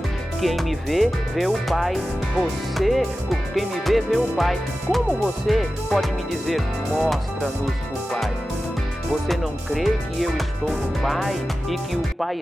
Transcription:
0.04 E1 E3 G3 B3 D4 E4 G4 B4 D5 G5 E6, kick, closed hi-hat, shaker
0.18 closed hi-hat, shaker
0.31 E4, open hi-hat, high conga, shaker
0.45 E1 D4, closed hi-hat, shaker
0.59 D4, kick, clap, closed hi-hat, shaker
0.73 closed hi-hat, high conga, shaker
0.86 open hi-hat, shaker
1.00 E1, muted clean electric guitar stroke, closed hi-hat, low conga, shaker
1.12 B1 E4 G4 B4 D5, kick, closed hi-hat, shaker
1.27 closed hi-hat, high conga, shaker
1.40 open hi-hat, shaker
1.54 E4 G4 B4 D5, closed hi-hat, low conga, shaker
1.67 kick, clap, closed hi-hat, high conga, shaker
1.82 E1, closed hi-hat, shaker
1.95 E3 G3 B3 D4 G4, open hi-hat, low conga, shaker
2.09 D1, closed hi-hat, high conga, shaker
2.21 C2 G3 C4 D4 E4 B4 C5 D5 B5, kick, closed hi-hat, crash, shaker
2.37 closed hi-hat, shaker
2.48 open hi-hat, high conga, shaker
2.64 C2, closed hi-hat, shaker
2.77 kick, clap, closed hi-hat, shaker
2.90 G4, closed hi-hat, high conga, shaker
3.04 open hi-hat, shaker
3.18 C2, muted clean electric guitar stroke, closed hi-hat, low conga, shaker
3.31 E4 B4 C5 D5, kick, closed hi-hat, shaker
3.45 closed hi-hat, high conga, shaker
3.58 G4, open hi-hat, low conga, shaker
3.72 E4 G4 B4 C5 D5, closed hi-hat, shaker
3.85 G3 C4 D4 E4 D5, kick, clap, closed hi-hat, high conga, shaker
3.99 closed hi-hat, shaker
4.13 C2 E4, open hi-hat, shaker
4.27 E4, closed hi-hat, high conga, shaker
4.40 C2 G3 C4 D4 E4 A4 B4 C5 D5, kick, closed hi-hat, shaker
4.54 closed hi-hat, shaker
4.67 open hi-hat, high conga, shaker
4.82 C2, closed hi-hat, shaker
4.94 kick, clap, closed hi-hat, shaker
5.09 G4, closed hi-hat, high conga, shaker
5.22 open hi-hat, shaker
5.36 C2, muted clean electric guitar stroke, closed hi-hat, low conga, shaker
5.49 G1 E4 B4 C5 D5, kick, closed hi-hat, shaker
5.63 closed hi-hat, high conga, shaker
5.76 A4, open hi-hat, shaker
5.90 G1 E4 B4 C5 D5, closed hi-hat, low conga, shaker
6.03 G3 C4 D4 E4 B5, kick, clap, closed hi-hat, high conga, shaker
6.18 closed hi-hat, shaker
6.31 open hi-hat, low conga, shaker
6.44 closed hi-hat, high conga, shaker
6.58 G1 F3 A3 B3 F4 G4 A4 B4 E5 A5, kick, closed hi-hat, shaker
6.73 closed hi-hat, shaker
6.85 open hi-hat, high conga, shaker
7.00 G1, closed hi-hat, shaker
7.13 kick, clap, closed hi-hat, shaker
7.27 G4, closed hi-hat, high conga, shaker
7.40 open hi-hat, shaker
7.54 G1, muted clean electric guitar stroke, closed hi-hat, low conga, shaker
7.68 F4 A4 B4 E5, kick, closed hi-hat, shaker
7.81 closed hi-hat, high conga, shaker
7.94 G4, open hi-hat, low conga, shaker
8.09 F4 G4 A4 B4 D5, closed hi-hat, shaker
8.22 F3 A3 B3 B4 E5, kick, clap, closed hi-hat, high conga, shaker
8.36 closed hi-hat, shaker
8.50 G1 E4, open hi-hat, shaker
8.64 E4, closed hi-hat, high conga, shaker
8.77 E1 E3 G3 B3 D4 E4 G4 B4 D5 G5, kick, closed hi-hat, shaker
8.91 closed hi-hat, shaker
9.03 E4, open hi-hat, high conga, shaker
9.17 E1 D4, closed hi-hat, shaker
9.31 D4, kick, clap, closed hi-hat, shaker
9.45 closed hi-hat, high conga, shaker
9.58 open hi-hat, shaker
9.72 E1, muted clean electric guitar stroke, closed hi-hat, low conga, shaker
9.86 B1 E4 G4 B4 D5, kick, closed hi-hat, shaker
10.00 closed hi-hat, high conga, shaker
10.13 open hi-hat, shaker
10.27 B1 E4 G4 B4 D5, closed hi-hat, low conga, shaker
10.40 kick, clap, closed hi-hat, high conga, shaker
10.54 G1, closed hi-hat, shaker
10.67 D1 E3 G3 B3 D4 G4, open hi-hat, low conga, shaker
10.82 E1, closed hi-hat, high conga, shaker
10.94 C2 G3 C4 D4 E4 B4 C5 D5 B5, kick, closed hi-hat, shaker
11.09 closed hi-hat, shaker
11.22 open hi-hat, high conga, shaker
11.36 C2, closed hi-hat, shaker
11.50 kick, clap, closed hi-hat, shaker
11.63 G4, closed hi-hat, high conga, shaker
11.77 open hi-hat, shaker
11.91 C2, muted clean electric guitar stroke, closed hi-hat, low conga, shaker
12.04 E4 B4 C5 D5, kick, closed hi-hat, shaker

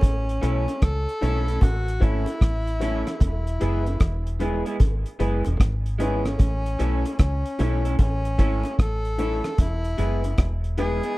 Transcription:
Already playing: C#4
0.01 A1, kick, closed hi-hat, high bongo
0.29 closed hi-hat
0.41 B1 A3 C#4 E4 A4 C#5, closed hi-hat
0.68 closed hi-hat, high bongo
0.82 C#2 A4, kick, cross-stick, closed hi-hat
1.09 closed hi-hat
1.21 B1 A3 C#4 E4 A4 C#5, closed hi-hat, low bongo
1.47 A3 C#4 E4 A4, closed hi-hat
1.61 A1 F#4, kick, closed hi-hat, high bongo
1.88 closed hi-hat
2.00 G#1 A3 C#4 E4 A4 C#5, kick, closed hi-hat
2.04 E4
2.26 closed hi-hat, high bongo
2.41 A1, kick, cross-stick, closed hi-hat
2.67 closed hi-hat
2.80 A3 C#4 E4 A4 C#5, closed hi-hat, low bongo
3.07 cross-stick, closed hi-hat, high bongo
3.20 E1 E4, kick, closed hi-hat, high bongo
3.47 closed hi-hat
3.60 F#1 G#3 B3 E4 G#4 B4, closed hi-hat
3.86 closed hi-hat, high bongo
4.00 E1, kick, cross-stick, closed hi-hat
4.27 closed hi-hat
4.39 G#3 B3 E4 G#4 B4, closed hi-hat, low bongo
4.65 G#3 B3 E4 G#4, closed hi-hat
4.80 G#1, kick, closed hi-hat, high bongo
5.06 closed hi-hat
5.19 F#1 G#3 B3 E4 G#4 B4, closed hi-hat
5.45 E1, closed hi-hat, high bongo
5.60 G#1, kick, cross-stick, closed hi-hat
5.86 closed hi-hat
5.99 G#3 B3 C#4 E4 G#4 B4, closed hi-hat, low bongo
6.25 cross-stick, closed hi-hat, high bongo
6.39 A1, kick, closed hi-hat, high bongo
6.66 closed hi-hat
6.79 B1 A3 C#4 E4 A4 C#5, closed hi-hat
7.05 closed hi-hat, high bongo
7.19 C#2 C#4, kick, cross-stick, closed hi-hat
7.46 closed hi-hat
7.59 B1 A3 C#4 E4 A4 C#5, closed hi-hat, low bongo
7.85 A3 C#4 E4 A4, closed hi-hat
7.99 A1 C#4, kick, closed hi-hat, high bongo
8.25 closed hi-hat
8.38 G#1 A3 C#4 E4 A4 C#5, kick, closed hi-hat
8.64 closed hi-hat, high bongo
8.79 A1 A4, kick, cross-stick, closed hi-hat
9.05 closed hi-hat
9.18 A3 C#4 E4 A4 C#5, closed hi-hat, low bongo
9.44 cross-stick, closed hi-hat, high bongo
9.58 E1 E4, kick, closed hi-hat, high bongo
9.84 closed hi-hat
9.97 F#1 G#3 B3 E4 G#4 B4, closed hi-hat
10.24 closed hi-hat, high bongo
10.38 E1, kick, cross-stick, closed hi-hat
10.64 closed hi-hat
10.77 G#3 B3 E4 G#4 B4, closed hi-hat, low bongo
11.03 G#3 B3 E4 G#4, closed hi-hat

